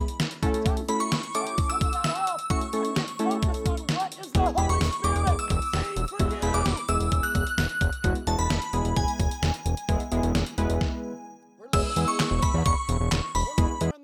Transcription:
Already playing: synth bell B5
0.08 closed hi-hat
0.20 snare, closed hi-hat
0.31 closed hi-hat
0.43 synth keys A3 C#4 E4 A4, kick, closed hi-hat
0.54 closed hi-hat
0.66 kick, closed hi-hat
0.77 closed hi-hat
0.88 synth keys A3 C#4 E4 A4, synth bell B5, closed hi-hat
1.00 synth bell C#6, closed hi-hat
1.12 snare, closed hi-hat
1.23 closed hi-hat
1.35 synth keys A3 C#4 E4 A4, synth bell D6, closed hi-hat
1.47 closed hi-hat
1.58 kick, closed hi-hat
1.70 synth bell E6, closed hi-hat
1.81 kick, closed hi-hat
1.93 closed hi-hat
2.04 synth bell E6, snare, closed hi-hat
2.16 closed hi-hat
2.27 closed hi-hat
2.39 closed hi-hat
2.50 synth keys A3 C#4 E4 F#4, synth bell C#6, kick, closed hi-hat
2.61 closed hi-hat
2.73 synth keys A3 C#4 E4 A4, closed hi-hat
2.85 closed hi-hat
2.96 snare, closed hi-hat
3.08 closed hi-hat
3.19 synth keys A3 C#4 E4 A4, closed hi-hat
3.31 closed hi-hat
3.42 kick, closed hi-hat
3.54 closed hi-hat
3.66 kick, closed hi-hat
3.77 closed hi-hat
3.89 snare, closed hi-hat
4.00 closed hi-hat
4.12 closed hi-hat
4.23 closed hi-hat
4.35 analog synth bass E1, synth keys G#3 B3 E4 G#4, kick, closed hi-hat
4.46 closed hi-hat
4.58 analog synth bass E1, synth keys G#3 B3 E4 G#4, synth bell B5, closed hi-hat
4.69 analog synth bass E1, synth bell C#6, closed hi-hat
4.81 analog synth bass E1, snare, closed hi-hat
4.93 closed hi-hat
5.04 analog synth bass E1, synth keys G#3 B3 E4 G#4, synth bell D6, closed hi-hat
5.16 analog synth bass E1, closed hi-hat
5.27 analog synth bass E1, kick, closed hi-hat
5.39 synth bell E6, closed hi-hat
5.50 analog synth bass E1, kick, closed hi-hat
5.62 closed hi-hat
5.73 analog synth bass E1, synth bell E6, snare, closed hi-hat
5.85 closed hi-hat
5.96 analog synth bass E1, closed hi-hat
6.08 closed hi-hat
6.19 analog synth bass E1, synth keys G#3 B3 E4 F#4, kick, closed hi-hat
6.31 closed hi-hat
6.42 analog synth bass E1, synth keys G#3 B3 E4 G#4, synth bell B5, closed hi-hat
6.54 analog synth bass E1, synth bell D6, closed hi-hat
6.66 analog synth bass E1, snare, closed hi-hat
6.77 closed hi-hat
6.88 analog synth bass E1, synth keys G#3 B3 E4 G#4, synth bell E6, closed hi-hat
7.00 analog synth bass E1, closed hi-hat
7.12 analog synth bass E1, kick, closed hi-hat
7.23 synth bell F#6, closed hi-hat
7.35 analog synth bass E1, kick, closed hi-hat
7.47 closed hi-hat
7.58 analog synth bass E1, synth bell F#6, snare, closed hi-hat
7.69 closed hi-hat
7.81 analog synth bass E1, kick, closed hi-hat
7.93 closed hi-hat
8.04 analog synth bass E1, synth keys G#3 B3 E4 F#4, kick, closed hi-hat
8.15 closed hi-hat
8.27 analog synth bass E1, synth keys G#3 B3 E4 F#4, synth bell A5, closed hi-hat
8.39 analog synth bass E1, synth bell B5, closed hi-hat
8.50 analog synth bass E1, snare, closed hi-hat
8.62 closed hi-hat
8.73 analog synth bass E1, synth keys G#3 B3 E4 G#4, closed hi-hat
8.85 analog synth bass E1, closed hi-hat
8.96 analog synth bass E1, synth bell G#5, kick, closed hi-hat
9.08 closed hi-hat
9.20 analog synth bass E1, kick, closed hi-hat
9.31 closed hi-hat
9.42 analog synth bass E1, snare, closed hi-hat
9.54 closed hi-hat
9.66 analog synth bass E1, closed hi-hat
9.77 closed hi-hat
9.89 analog synth bass E1, synth keys G#3 B3 E4 G#4, kick, closed hi-hat
10.00 closed hi-hat
10.12 analog synth bass E1, synth keys G#3 B3 E4 G#4, closed hi-hat
10.23 analog synth bass E1, closed hi-hat
10.35 analog synth bass E1, snare, closed hi-hat
10.46 closed hi-hat
10.58 analog synth bass E1, synth keys G#3 B3 E4 B4, closed hi-hat
10.69 analog synth bass E1, closed hi-hat
10.81 kick, snare
11.73 analog synth bass E1, synth keys G#3 B3 E4 G#4, synth bell E6, kick, closed hi-hat, crash
11.96 analog synth bass E2, synth keys G#3 B3 E4 G#4, closed hi-hat
12.08 synth bell C#6
12.20 snare, clap, closed hi-hat
12.31 analog synth bass E1
12.42 synth bell B5, kick, closed hi-hat
12.54 analog synth bass E2
12.66 analog synth bass E1, synth bell C#6, kick, closed hi-hat
12.89 analog synth bass E1, closed hi-hat
13.00 analog synth bass E1
13.12 analog synth bass E1, snare, clap, closed hi-hat
13.35 analog synth bass E1, synth bell B5, open hi-hat
13.58 analog synth bass E1, synth keys G#3 B3 E4 G#4, kick, closed hi-hat
13.81 analog synth bass E2, synth keys G#3 B3 E4 G#4, closed hi-hat

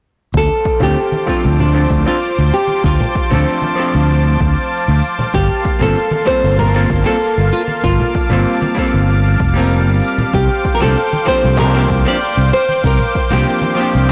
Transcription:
0.33 fretless electric bass D2, analog synth pad C5 F5 A5 D6, kick, shaker
0.37 nylon-string guitar A4
0.50 shaker
0.64 kick, shaker
0.80 fretless electric bass D2, hollow-body jazz guitar F3 A3 C4 D4 A4, nylon-string guitar G4, low conga, shaker
0.96 shaker
1.12 high conga, shaker
1.26 hollow-body jazz guitar F3 A3 C4 D4 A4, nylon-string guitar F4, kick, shaker
1.43 fretless electric bass D2, shaker
1.58 nylon-string guitar D4, low conga, shaker
1.73 hollow-body jazz guitar F3 A3 C4 D4 A4, shaker
1.89 fretless electric bass D2, kick, shaker
2.05 hollow-body jazz guitar F3 A3 C4 D4 A4, nylon-string guitar F4, shaker
2.22 shaker
2.37 fretless electric bass D2, shaker
2.53 nylon-string guitar G4, shaker
2.67 high conga, shaker
2.83 fretless electric bass D2, nylon-string guitar F4, kick, shaker
2.99 low conga, shaker
3.15 kick, shaker
3.30 fretless electric bass D2, hollow-body jazz guitar F3 A3 C4 D4 A4, low conga, shaker
3.46 shaker
3.62 high conga, shaker
3.75 hollow-body jazz guitar F3 A3 C4 D4, shaker
3.79 hollow-body jazz guitar A4
3.94 fretless electric bass D2, shaker
4.08 shaker
4.25 shaker
4.40 fretless electric bass D2, kick, shaker
4.57 shaker
4.71 shaker
4.88 fretless electric bass D2, shaker
5.02 shaker
5.19 high conga, low conga, shaker
5.32 fretless electric bass G1, analog synth pad A#3 C6, nylon-string guitar G4, kick, shaker
5.49 shaker
5.64 kick, shaker
5.79 fretless electric bass G1, hollow-body jazz guitar G3 A#3 C4 F4 A4, nylon-string guitar A4, low conga, shaker
5.95 shaker
6.11 high conga, shaker
6.25 hollow-body jazz guitar G3 A#3 C4 F4 A4, nylon-string guitar C5, kick, shaker
6.42 fretless electric bass G1, shaker
6.58 nylon-string guitar A#4, low conga, shaker
6.74 hollow-body jazz guitar G3 A#3 C4 F4 A4, shaker
6.89 fretless electric bass G1, kick, shaker
7.04 hollow-body jazz guitar G3 A#3 C4 F4 A4, nylon-string guitar A4, shaker
7.20 shaker
7.37 fretless electric bass G1, shaker
7.51 nylon-string guitar F4, shaker
7.68 high conga, shaker
7.84 fretless electric bass G1, nylon-string guitar F4, analog synth pad D6, kick, shaker
7.99 low conga, shaker
8.14 kick, shaker
8.30 fretless electric bass G1, hollow-body jazz guitar G3 A#3 C4 F4 A4, low conga, shaker
8.46 shaker
8.62 high conga, shaker
8.75 hollow-body jazz guitar G3 A#3 C4 F4, kick, shaker
8.79 hollow-body jazz guitar A4
8.94 fretless electric bass G1, shaker
9.08 shaker
9.24 shaker
9.38 fretless electric bass F1, kick, shaker
9.54 hollow-body jazz guitar G3 A#3 C4 F4, shaker
9.59 hollow-body jazz guitar A#4
9.71 shaker
9.87 fretless electric bass G1, shaker
10.01 shaker
10.18 high conga, low conga, shaker
10.33 fretless electric bass C2, nylon-string guitar G4, analog synth pad C5 G5, kick, shaker
10.49 shaker
10.65 kick, shaker
10.75 nylon-string guitar A#4
10.79 fretless electric bass C2, hollow-body jazz guitar F3 A#3 C4 D4 G4, nylon-string guitar A4, low conga, shaker
10.96 shaker
11.12 high conga, shaker
11.25 hollow-body jazz guitar F3 A#3 C4 D4 G4, nylon-string guitar C5, kick, shaker
11.44 fretless electric bass C2, shaker
11.58 nylon-string guitar A#4, clap, low conga, shaker
11.74 hollow-body jazz guitar F3 A#3 C4 D4 G4, shaker
11.90 fretless electric bass C2, kick, shaker
12.05 hollow-body jazz guitar F3 A#3 C4 D4 G4, nylon-string guitar D5, shaker
12.22 shaker
12.37 fretless electric bass C2, shaker
12.53 nylon-string guitar C5, shaker
12.69 high conga, shaker
12.84 fretless electric bass C2, nylon-string guitar A#4, kick, shaker
13.00 low conga, shaker
13.15 kick, shaker
13.30 fretless electric bass C2, hollow-body jazz guitar F3 A#3 C4 D4 G4, low conga, shaker
13.46 shaker
13.62 high conga, shaker
13.75 hollow-body jazz guitar F3 A#3 C4 D4
13.79 hollow-body jazz guitar G4, shaker
13.95 fretless electric bass C2, shaker

